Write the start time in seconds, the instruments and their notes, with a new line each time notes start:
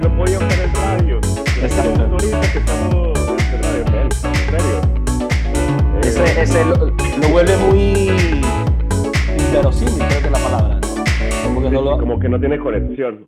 Already playing: analog polysynth A3 C#4 E4 B4 G#5, clean electric guitar E4 G#4 A4 B4
0.03 fm bass F#2, kick
0.27 cross-stick, open hi-hat
0.40 fm bass F#2, analog polysynth A3 C#4 E4 B4 G#5, clean electric guitar E4 G#4 A4 B4
0.50 kick, clap
0.64 fm bass C#2, cross-stick
0.75 analog polysynth A3 C#4 E4 B4 G#5, clean electric guitar E4 G#4 A4 B4, open hi-hat
0.88 fm bass A2
0.99 kick
1.12 muted clean electric guitar stroke
1.22 fm bass F#2, analog polysynth A3 C#4 E4 G#4 B4, muted clean electric guitar stroke, cross-stick, open hi-hat
1.36 analog polysynth A3 C#4 E4 G#4 C#5
1.47 muted clean electric guitar stroke, kick, clap
1.60 analog polysynth A3 D4 E4 F#4 C#5, muted clean electric guitar stroke
1.71 fm bass D2, clean electric guitar D4 F#4 C#5, open hi-hat
1.84 fm bass D1, analog polysynth A3 D4 E4 F#4 C#5
1.95 fm bass D2, kick
2.19 cross-stick, open hi-hat
2.32 fm bass D2, analog polysynth A3 D4 E4 F#4 C#5, clean electric guitar D4 F#4 C#5
2.43 kick, clap
2.56 fm bass A1, cross-stick
2.67 analog polysynth A3 D4 E4 F#4 C#5, clean electric guitar D4 F#4 C#5, open hi-hat
2.80 fm bass F#2
2.91 kick
3.04 muted clean electric guitar stroke
3.14 fm bass D2, analog polysynth A3 D4 E4 F#4 C#5, clean electric guitar D5, muted clean electric guitar stroke, cross-stick, open hi-hat
3.27 analog polysynth A3 D4 E4 F#4
3.38 clean electric guitar F#5, muted clean electric guitar stroke, kick, clap
3.52 muted clean electric guitar stroke
3.62 fm bass A1, clean electric guitar D4 F#4 C#5, open hi-hat
3.76 fm bass D1
3.86 fm bass B1, clean electric guitar D4 A4 C#5, kick
4.11 cross-stick, open hi-hat
4.24 fm bass B1, analog polysynth B3 D4 F#4 A4 C#5, clean electric guitar D4 A4 C#5
4.35 kick, clap
4.48 fm bass F#2, cross-stick
4.58 analog polysynth B3 D4 F#4 A4 C#5, clean electric guitar D4 A4 C#5, open hi-hat
4.72 fm bass D2
4.83 kick
4.96 muted clean electric guitar stroke
5.07 fm bass B1, analog polysynth B3 D4 F#4 A4 C#5, muted clean electric guitar stroke, cross-stick, open hi-hat
5.20 analog polysynth B3 D4 F#4 A4 D5
5.31 muted clean electric guitar stroke, kick, clap
5.44 analog polysynth B3 D4 F4 G#4 C#5, muted clean electric guitar stroke
5.54 fm bass C#2, clean electric guitar D4 F4 B4, open hi-hat
5.68 fm bass C#3, analog polysynth B3 D4 F4 G#4 C#5
5.79 fm bass C#2, kick
6.03 cross-stick, open hi-hat
6.16 fm bass C#2, analog polysynth B3 D4 F4 G#4 C#5, clean electric guitar D4 F4 C#5
6.27 kick, clap
6.40 fm bass G#2, cross-stick
6.50 analog polysynth B3 D4 F4 G#4 C#6, clean electric guitar D4 F4 D5, open hi-hat
6.64 fm bass F2
6.75 kick
6.87 muted clean electric guitar stroke
6.98 fm bass C#2, analog polysynth B3 D4 F4 G#4 C#5, clean electric guitar G#5, muted clean electric guitar stroke, cross-stick, open hi-hat
7.12 analog polysynth B3 D4 F4 G#4 D5
7.23 clean electric guitar E5, muted clean electric guitar stroke, kick, clap
7.36 analog polysynth A3 C#4 E4 G#4 B4, muted clean electric guitar stroke
7.46 fm bass F#2, clean electric guitar E4 G#4 A4 B4, open hi-hat
7.60 fm bass F#1, analog polysynth A3 C#4 E4 B4 G#5
7.71 fm bass F#2, kick
7.95 cross-stick, open hi-hat
8.07 fm bass F#2, analog polysynth A3 C#4 E4 B4 G#5, clean electric guitar E4 G#4 A4 B4
8.19 kick, clap
8.32 fm bass C#2, cross-stick
8.42 analog polysynth A3 C#4 E4 B4 G#5, clean electric guitar E4 G#4 A4 B4, open hi-hat
8.56 fm bass A2
8.67 kick
8.80 muted clean electric guitar stroke
8.90 fm bass F#2, analog polysynth A3 C#4 E4 G#4 B4, muted clean electric guitar stroke, cross-stick, open hi-hat
9.04 analog polysynth A3 C#4 E4 G#4 C#5
9.14 muted clean electric guitar stroke, kick, clap
9.28 analog polysynth A3 D4 E4 F#4 C#5, muted clean electric guitar stroke
9.38 fm bass D2, clean electric guitar D4 F#4 C#5, open hi-hat
9.52 fm bass D1, analog polysynth A3 D4 E4 F#4 C#5
9.63 fm bass D2, kick
9.76 open hi-hat
9.87 cross-stick, open hi-hat
10.00 fm bass D2, analog polysynth A3 D4 E4 F#4 C#5, clean electric guitar D4 F#4 C#5
10.10 kick, clap
10.24 fm bass A1, cross-stick
10.34 analog polysynth A3 D4 E4 F#4 C#5, clean electric guitar D4 F#4 C#5, open hi-hat
10.48 fm bass F#2
10.59 kick
10.72 fm bass A1, muted clean electric guitar stroke
10.82 analog polysynth A3 D4 E4 F#4 C#5, muted clean electric guitar stroke, cross-stick, open hi-hat
10.96 analog polysynth A3 D4 E4 F#4 D5
11.06 muted clean electric guitar stroke, kick, clap
11.20 analog polysynth A3 D4 E4 F#4 C#5, muted clean electric guitar stroke
11.31 fm bass A1, clean electric guitar D4 F#4 C#5, open hi-hat
11.44 fm bass A1, analog polysynth B3 D4 F#4 A4 C#5
11.54 fm bass B1, clean electric guitar D4 A4 C#5, sub drop
11.78 clean electric guitar D4 A4 C#5
11.92 fm bass B1, analog polysynth B3 D4 F#4 A4 C#5
12.16 fm bass F#2
12.27 analog polysynth B3 D4 F#4 A4 C#5
12.40 fm bass D2
12.50 clean electric guitar D4 A4 C#5
12.75 fm bass B1, analog polysynth B3 D4 F#4 A4 C#5
12.88 analog polysynth B3 D4 F#4 A4 D5, muted clean electric guitar stroke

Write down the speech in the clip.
no podía usar el radio. Pero es que lo uso ahorita que estamos encerrados. Men, en serio. Eh, ese, ese lo, vuelve muy inverosímil, creo que es la palabra, ¿no? Como que, no, como que no tiene conexión